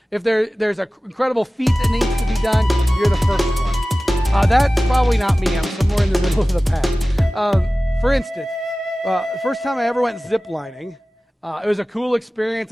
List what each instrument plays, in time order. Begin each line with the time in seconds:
1.67 sub bass E1, flute B5, kick, closed hi-hat
1.76 closed hi-hat
1.84 kick, closed hi-hat, shaker
2.01 flute G5, snare, closed hi-hat
2.10 snare, closed hi-hat
2.18 closed hi-hat, shaker
2.28 snare
2.36 flute B5, closed hi-hat, open hi-hat
2.45 shaker
2.53 sub bass B1, kick, closed hi-hat, shaker
2.62 closed hi-hat
2.70 snare, closed hi-hat
2.79 snare, shaker
2.87 flute C#6, closed hi-hat, shaker
3.05 sub bass E1, flute B5, kick, closed hi-hat
3.14 snare, closed hi-hat
3.22 kick, closed hi-hat, shaker
3.31 snare
3.39 flute C#6, snare, closed hi-hat
3.49 closed hi-hat
3.56 closed hi-hat, shaker
3.66 snare
3.74 flute B5, closed hi-hat
3.83 closed hi-hat, shaker
3.91 kick, closed hi-hat, shaker
4.00 closed hi-hat
4.08 sub bass F#1, flute A5, snare, closed hi-hat
4.17 shaker
4.25 sub bass A1, flute G5, snare, closed hi-hat, shaker
4.34 closed hi-hat
4.43 sub bass A1, kick, closed hi-hat
4.52 closed hi-hat
4.60 kick, closed hi-hat, shaker
4.77 snare, closed hi-hat
4.86 snare, closed hi-hat
4.94 closed hi-hat, shaker
5.03 snare
5.12 closed hi-hat, open hi-hat
5.21 shaker
5.29 sub bass E1, kick, closed hi-hat, shaker
5.38 closed hi-hat
5.46 snare, closed hi-hat
5.55 snare, shaker
5.63 snare, closed hi-hat, shaker
5.73 snare
5.81 sub bass F#1, kick, closed hi-hat
5.89 snare, closed hi-hat
5.98 kick, snare, closed hi-hat, shaker
6.15 snare, closed hi-hat
6.24 snare, closed hi-hat
6.32 closed hi-hat, shaker
6.41 closed hi-hat
6.49 closed hi-hat
6.58 closed hi-hat, shaker
6.67 sub bass E1, kick, closed hi-hat, shaker
6.76 closed hi-hat
6.84 snare, closed hi-hat
6.93 shaker
7.01 sub bass F#1, snare, closed hi-hat, shaker
7.10 closed hi-hat
7.18 sub bass E1, flute E5, kick
7.53 sub bass E1, flute E5, kick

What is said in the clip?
If there, there's an incredible feat that needs to be done, you're the first one. Uh, that's probably not me. I'm somewhere in the middle of the pack. Um, for instance, uh, the first time I ever went ziplining, uh, it was a cool experience.